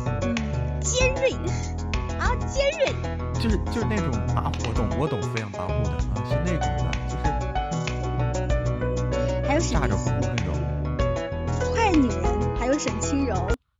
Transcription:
0.06 F#1 D3, mid tom
0.22 F#3, cabasa
0.37 D2 D3, finger snap, cabasa
0.53 B2, mid tom, cabasa
0.84 B2, cabasa
1.00 E1 B2, kick, mid tom, cabasa
1.16 E3, cabasa
1.32 E1 B2
1.47 G#2, mid tom, cabasa
1.63 cabasa
1.78 G#2, cabasa
1.94 B2, finger snap, kick
2.09 E3, cabasa
2.25 B2, kick, cabasa
2.40 G#2, mid tom, cabasa
2.56 kick
2.72 G#2, cabasa
2.87 E1 B2, finger snap, mid tom, cabasa
3.04 E3, cabasa
3.19 B2
3.34 G#2, mid tom, cabasa
3.50 kick, cabasa
3.66 G#2, cabasa
3.69 cabasa
3.72 cabasa
3.74 cabasa
3.77 cabasa
3.79 E1 B2, mid tom, cabasa
3.97 E3, cabasa
4.13 B2, cabasa
4.28 G#2, mid tom, cabasa
4.54 finger snap
4.60 G#2, cabasa
4.64 finger snap
4.75 B2, kick, mid tom, cabasa
4.91 E3, cabasa
5.07 G#4
5.22 B2, mid tom, cabasa
5.37 finger snap, cabasa
5.53 G#3, cabasa
5.69 D2 G#3
5.76 mid tom
5.85 B3, cabasa
5.99 B1 B3 D4 F#4, kick, cabasa
6.16 B2, cabasa
6.31 B1 D3 D5, mid tom
6.47 F#3, cabasa
6.61 D3 F#5, cabasa
6.78 B2, mid tom, cabasa
6.93 finger snap, kick
7.10 B2, cabasa
7.24 D3 G#5, kick, mid tom, cabasa
7.41 F#3, cabasa
7.55 D3 F#5, kick
7.71 B2, mid tom, cabasa
7.76 cabasa
7.80 cabasa
7.84 B1, finger snap, cabasa
7.88 cabasa
7.92 cabasa
7.96 cabasa
7.99 cabasa
8.03 B2, cabasa
8.18 D3, mid tom
8.34 F#3, cabasa
8.50 D3 D5, kick, cabasa
8.65 B2, mid tom, cabasa
8.81 B1 B4
8.97 B2, cabasa
9.12 D3 C#5, mid tom, cabasa
9.28 F#3, cabasa
9.43 D3 D5
9.59 B2, mid tom, cabasa
9.75 kick, cabasa
9.91 B2, cabasa
10.06 F#1 D3, mid tom
10.22 F#3, cabasa
10.38 D2 D3, finger snap, cabasa
10.53 B2, mid tom, cabasa
10.85 B2
10.99 E1 B2 E3 E4 G#4 B4 C#5, kick, mid tom, cabasa
11.16 E3, cabasa
11.31 E1 B2
11.47 G#2, mid tom, cabasa
11.52 cabasa
11.56 cabasa
11.60 B4, cabasa
11.64 cabasa
11.78 G#2, cabasa
11.94 B2, finger snap, kick, mid tom
12.09 E3, cabasa
12.24 B2 G#4, kick, cabasa
12.41 G#2, mid tom, cabasa
12.56 kick
12.72 G#2, cabasa
12.87 E1 B2, finger snap, mid tom, cabasa
13.03 E3, cabasa
13.19 B2
13.34 G#2, mid tom, cabasa
13.48 F#3 C#4 A#4, kick, cabasa

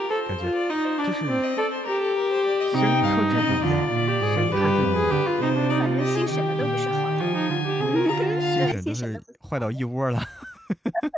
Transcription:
Already playing: A#4
0.10 A4 C5
0.40 F4
0.55 D5
0.69 D#4 D#5
0.84 C5
0.98 D4 D5
1.28 C4
1.43 D#5
1.58 A4 D5
1.71 C5
1.86 G4 A#4
2.02 A4
2.17 A#4
2.32 C5
2.46 D5
2.60 D#5
2.73 C3 D#4 G5
3.02 G2 F5
3.32 A#2 D#5
3.47 C3
3.62 D3 F4 D5
3.92 A#2
4.07 G4
4.21 G#2 G#4
4.37 F4
4.51 G2 G4 B4
4.81 F2
4.96 G#4
5.10 D3 G4
5.26 F4
5.40 C3 D#4 C5
5.56 D4
5.69 D#4 D5
5.85 F4
5.99 G4 D#5
6.15 G#4
6.29 D#3 G4 G5
6.61 A#2
6.90 D3
7.05 D#3
7.20 F3 F4 G#5
7.35 D#4
7.50 D3 F4
7.65 G4
7.79 C3 G#4
7.95 A#4
8.09 D3 F4 A#5
8.38 F5
8.68 G5

